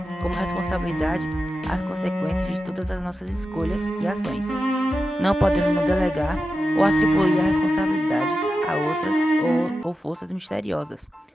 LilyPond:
\new Staff \with { instrumentName = "Cello" } { \time 4/4 \key ees \minor \tempo 4 = 73 << { f4 ees4 ges4. r8 | aes4. c'8 d'4.~ d'16 f'16 | ees'2 f'16 aes'16 ges'16 f'16 ees'8 ces'16 aes16 | } \\ { r1 | r1 | ees4. r2 r8 | } >> }